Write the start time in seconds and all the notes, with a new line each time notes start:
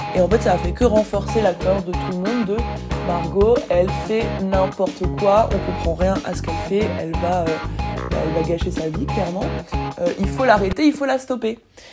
0.00 F3 B3 D#4 G#4
0.16 B1, muted overdriven electric guitar stroke, snare, closed hi-hat
0.31 C#2 F3 B3 D#4 G#4, kick, closed hi-hat, muted conga, low conga
0.49 closed hi-hat, muted conga, high conga
0.64 kick, closed hi-hat
0.81 F2, muted overdriven electric guitar stroke, kick, closed hi-hat
0.96 muted overdriven electric guitar stroke, muted fingered electric bass stroke, snare, closed hi-hat, muted conga
1.13 C#2, muted overdriven electric guitar stroke, closed hi-hat, high conga
1.28 F3 B3 D#4 G#4, open hi-hat, low conga
1.46 muted overdriven electric guitar stroke, snare, closed hi-hat, high conga
1.60 C#2 F3 B3 D#4 A#4, closed hi-hat, high conga
1.78 muted overdriven electric guitar stroke, closed hi-hat, muted conga
1.93 C#3 F3 B3 D#4 G#4, kick, closed hi-hat
2.10 muted overdriven electric guitar stroke, closed hi-hat
2.25 F3 B3 D#4 G#4, snare, closed hi-hat
2.43 muted overdriven electric guitar stroke, muted conga, high conga
2.58 C#2 F3 B3 D#4 G#4, kick, closed hi-hat, low conga
2.75 B1, muted overdriven electric guitar stroke, snare, closed hi-hat
2.90 C#2 F3 B3 D#4 G#4, kick, closed hi-hat, muted conga, low conga
3.09 closed hi-hat, muted conga, high conga
3.24 closed hi-hat
3.41 B1, muted overdriven electric guitar stroke, kick, closed hi-hat
3.56 muted overdriven electric guitar stroke, snare, closed hi-hat, muted conga
3.73 C#2, muted overdriven electric guitar stroke, muted conga, high conga
3.88 F3 B3 D#4 G#4, open hi-hat, low conga
4.04 muted overdriven electric guitar stroke, snare, closed hi-hat, high conga
4.20 C#2 F3 B3 D#4 G#4, closed hi-hat, high conga
4.38 muted overdriven electric guitar stroke, closed hi-hat
4.52 C#3 F3 B3 D#4 G#4, kick, closed hi-hat
4.71 muted overdriven electric guitar stroke, closed hi-hat
4.86 snare, closed hi-hat, muted conga
5.04 C#3, muted overdriven electric guitar stroke, kick, closed hi-hat, muted conga, high conga
5.18 F3 B3 D#4 G#4, closed hi-hat, low conga
5.35 F1, muted overdriven electric guitar stroke, snare, closed hi-hat
5.50 F#1 E3 A#3 D#4 G#4, kick, closed hi-hat, muted conga, low conga
5.70 high conga
5.84 kick, closed hi-hat
6.01 A#1, muted overdriven electric guitar stroke, kick, closed hi-hat
6.15 muted overdriven electric guitar stroke, snare, closed hi-hat, muted conga
6.33 F#1, muted overdriven electric guitar stroke, closed hi-hat, muted conga, high conga
6.48 E3 A#3 D#4 G#4, open hi-hat, low conga
6.66 muted overdriven electric guitar stroke, closed hi-hat, high conga
6.80 F#2 E3 A#3 D#4 A#4, closed hi-hat, muted conga, high conga
6.98 muted overdriven electric guitar stroke, closed hi-hat
7.14 F#2 E3 A#3 D#4 G#4, kick, closed hi-hat
7.32 F#1, muted overdriven electric guitar stroke, closed hi-hat
7.46 E3 A#3 D#4 G#4, snare, closed hi-hat
7.64 G#1, muted overdriven electric guitar stroke, closed hi-hat, muted conga, high conga
7.79 A#1 E3 A#3 D#4 G#4, kick, closed hi-hat, low conga
7.96 B1, muted overdriven electric guitar stroke, snare, closed hi-hat
8.11 C#2 F3 B3 D#4 G#4, kick, closed hi-hat, muted conga, low conga
8.29 muted conga, high conga
8.44 closed hi-hat
8.61 B1, muted overdriven electric guitar stroke, kick, closed hi-hat
8.76 muted overdriven electric guitar stroke, muted fingered electric bass stroke, snare, closed hi-hat
8.94 C#2, muted overdriven electric guitar stroke, closed hi-hat, muted conga, high conga
9.08 F3 B3 D#4 G#4, open hi-hat, low conga
9.26 muted overdriven electric guitar stroke, snare, closed hi-hat, high conga
9.41 C#2 F3 B3 D#4 G#4, closed hi-hat, muted conga, high conga
9.59 muted overdriven electric guitar stroke, closed hi-hat
9.72 C#3 F3 B3 D#4 G#4, kick, closed hi-hat
9.91 muted overdriven electric guitar stroke, closed hi-hat
10.06 snare, closed hi-hat, muted conga
10.23 C#3, muted overdriven electric guitar stroke, kick, high conga
10.38 F3 B3 D#4 G#4, closed hi-hat, low conga
10.55 B1, muted overdriven electric guitar stroke, snare, closed hi-hat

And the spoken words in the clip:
Et en fait, ça a fait que renforcer la croyance de tout le monde de Margot, elle fait n'importe quoi, on comprend rien à ce qu'elle fait, elle va, euh, bah, elle va gâcher sa vie, clairement. Euh, il faut l'arrêter, il faut la stopper.